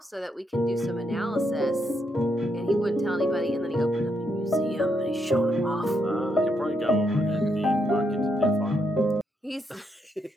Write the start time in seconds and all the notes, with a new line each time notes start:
0.53 A#2 A#4
0.82 F3
1.10 G#3
1.35 C#4 C#5
1.60 F4 C5
1.89 C#4
2.14 A#2 A#4
2.42 F3
2.68 G#3 G#4
2.96 C#4
3.20 F4 C#5
3.48 C#4
3.73 A#2 A#4
4.00 F3
4.27 G3
4.52 D#4 D#5
4.79 F4 C#5
5.07 D#4
5.30 A#2 C5
5.57 F3
5.83 G3 A#4
6.10 D#4
6.37 F4 D#5
6.64 D#4
6.89 G#2 D#5
7.14 D#3
7.41 G#3
7.64 C4 G5
7.89 G#4 F5
8.18 C4
8.42 G#2 D#5
8.71 D#3
8.96 G#3 C5